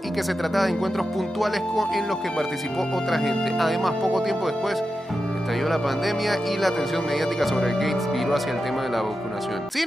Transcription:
X:1
M:12/8
L:1/8
Q:3/8=50
K:F
V:1 name="Violin"
c3 a2 g f3 e3 | d8- d3 z |]
V:2 name="Cello"
z6 A6 | G F E F3 G A =B G F G |]
V:3 name="Grand piano"
F,, A, F A F A C, A, F A F A | B,,, B, F A B A =B,,, G, F G F G |]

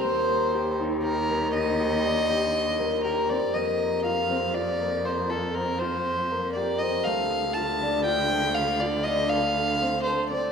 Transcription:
X:1
M:7/4
L:1/8
Q:1/4=120
K:Fmix
V:1 name="Violin"
c3 z B2 e6 B d | e2 f2 d2 c A B c3 d e | f2 a2 g2 f d e f3 c d |]
V:2 name="Harp"
B,2 G E G B,2 G D G2 B, G C | B,2 F C F B,2 F C F2 B, G C | A,2 F D F A,2 F D A2 C A C |]
V:3 name="Cello" clef=bass
E,,12- E,,2 | F,,12- F,,2 | D,,12- D,,2 |]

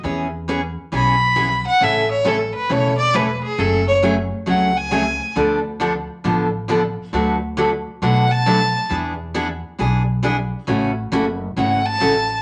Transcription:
X:1
M:4/4
L:1/8
Q:"Swing" 1/4=135
K:A
V:1 name="Fiddle"
z4 b3 f | e c A B c d B G | A c z2 f g3 | z8 |
z4 f a3 | z8 | z4 f a3 |]
V:2 name="Steel-string acoustic guitar"
[E,B,CG] z [E,B,CG] z [E,B,CG] z [E,B,CG] z | [C,E,A,CA] z [C,E,A,CA] z [C,E,A,CA] z [C,E,A,CA] z | [C,F,A,CG] z [C,F,A,CG] z [C,F,A,CG] z [C,F,A,CG] z | [D,=F,B,DA] z [D,F,B,DA] z [D,F,B,DA] z [D,F,B,DA] z |
[D,F,A,DFB] z [D,F,A,DFB] z [D,F,A,DFB] z [D,F,A,DFB] z | [E,B,DG] z [E,B,DG] z [E,B,DG] z [E,B,DG] z | [C,E,A,CF] z [C,E,A,CF] z [C,E,A,CF] z [C,E,A,CF] z |]
V:3 name="Upright bass" clef=bass
E,,4 B,,,4 | A,,,4 E,,,4 | F,,,4 C,,4 | D,,4 A,,,4 |
D,,4 B,,4 | E,,4 B,,,4 | A,,,2 F,,,2 G,,,2 A,,,2 |]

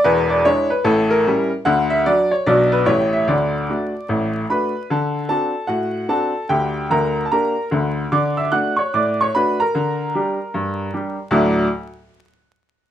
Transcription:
X:1
M:4/4
L:1/16
Q:"Swing" 1/4=149
K:D
V:1 name="Upright piano"
B2 d2 c2 B2 A2 _B4 z2 | f2 e2 d2 c2 d2 B2 c2 e2 | d12 [Bb]4 | [Aa]4 [Aa]4 [Ff]4 [Aa]4 |
[Gg]4 [_B_b]3 a [Bb]4 z4 | [dd']2 [ee']2 [ff']2 [cc']2 [dd']2 [cc']2 [Bb]2 [_B_b]2- | [_B_b]12- [Bb]2 z2 | [D,,A,,F,A,DFd']2 z12 z2 |]
V:2 name="Upright piano"
[E,,,E,,]4 [^G,DE]4 [A,,,A,,]4 [=G,CE]4 | [D,,D,]4 [F,DF]4 [B,,,B,,F,DF]4 [A,,,A,,A,EG]4 | [D,,D,]4 [A,DF]4 [A,,,A,,]4 [A,DF]4 | D,4 [=CDF]4 A,,4 [CDF]4 |
[D,,D,]4 [D,,D,]4 [_B,DG]4 [D,,D,]4 | D,4 [A,DF]4 A,,4 [A,DF]4 | D,4 [G,DG]4 G,,4 [G,DG]4 | z16 |]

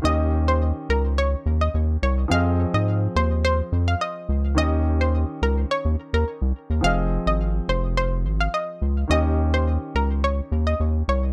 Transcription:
X:1
M:4/4
L:1/16
Q:1/4=106
K:Fm
V:1 name="Synth pluck"
e z2 c z2 B z d z2 e z2 d z | f z2 e z2 c z c z2 f e3 z | e z2 c z2 B z d z2 B z4 | f z2 e z2 c z c z2 f e3 z |
e z2 c z2 B z d z2 e z2 d z |]
V:2 name="Grand piano"
[E,DGe]16 | [F,CAe]16 | [E,DGe]16 | [F,CAe]16 |
[E,DGe]16 |]
V:3 name="Analog synth bass" clef=bass
E,,4- E,, z D,,4 E,,2 E,,2 C,,2 | F,,3 A,,3 E,,4 F,,2 z2 D,,2 | E,,4- E,, z D,,2 z E,, z E,, z C,, z E,, | F,,,3 A,,,3 F,,,4 A,,,2 z2 D,,2 |
E,,4- E,, z D,,4 E,,2 E,,2 C,,2 |]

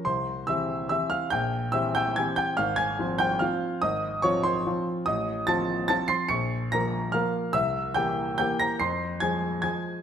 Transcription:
X:1
M:3/4
L:1/8
Q:1/4=144
K:Fm
V:1 name="Grand piano"
[cc']2 [=e=e']2 [ee'] [ff'] | [gg']2 [=e=e'] [gg'] [aa'] [gg'] | [ff'] [aa']2 [gg'] [ff']2 | [ee']2 [dd'] [cc']2 z |
[ee']2 [=a=a']2 [aa'] [c'c''] | [d'd'']2 [bb']2 [ff']2 | [=e=e']2 [gg']2 [gg'] [bb'] | [c'c'']2 [aa']2 [aa']2 |]
V:2 name="Grand piano"
C,,2 [=E,CG]2 [E,CG]2 | B,,,2 [=E,CG]2 [E,CG]2 | A,,,2 [F,CF]2 [F,CF]2 | A,,,2 [F,CF]2 [F,CF]2 |
=A,,,2 [F,CF]2 [F,CF]2 | B,,,2 [F,B,B]2 [F,B,B]2 | C,,2 [=E,B,G]2 [E,B,G]2 | F,,2 [F,A,A]2 [F,A,A]2 |]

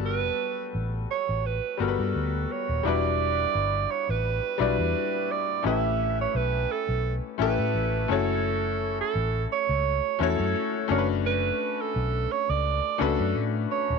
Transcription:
X:1
M:4/4
L:1/16
Q:"Swing 16ths" 1/4=86
K:Edor
V:1 name="Alto saxophone"
B4 z2 c2 B2 A4 c2 | d6 c B3 B4 d2 | e3 c B2 A2 z2 B4 A2- | A3 A3 c4 A4 c2 |
B3 A3 c d3 A2 z2 c2 |]
V:2 name="Grand piano"
[G,B,FA]4 z6 [G,B,F^AB]6 | [G,DEFB]6 z4 [G,DEFd]6 | [A,CEGB]6 z4 [A,CEGA]4 [A,CEFc]2- | [A,CEFc]4 z6 [A,CEFc]4 [A,CDF^AB]2- |
[A,CDF^AB]4 z6 [=A,CDFB]6 |]
V:3 name="Fingered electric bass" clef=bass
G,,,2 z2 A,,,2 z A,,,2 z G,,, G,, D,,2 z ^D,,, | E,,,4 G,,,2 z A,,,2 z B,,, E,, z4 | A,,,4 B,,,2 z B,,,2 z A,,, A,, A,,,2 F,,,2- | F,,,4 A,,,2 z C,,2 z E,, F,, z2 F,,,2- |
F,,,2 z2 B,,,2 z C,,2 z C,, F,, A,,2 z ^D,,, |]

